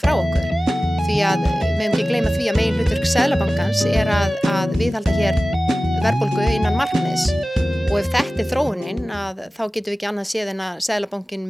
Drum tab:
HH |xxx-xxoxxxxxxxox|xxxxxxoxxxxxxxox|xxx-xxoxxxxxxxox|xxxxxxoxxxxx----|
SD |----o----o--o---|----o-o-----o---|----o-------o---|----o-o---o----o|
T1 |----------------|----------------|----------------|------------o---|
T2 |----------------|----------------|----------------|--------------o-|
BD |o-o------o----o-|o-o------o----o-|o-o------o----o-|o-o------o------|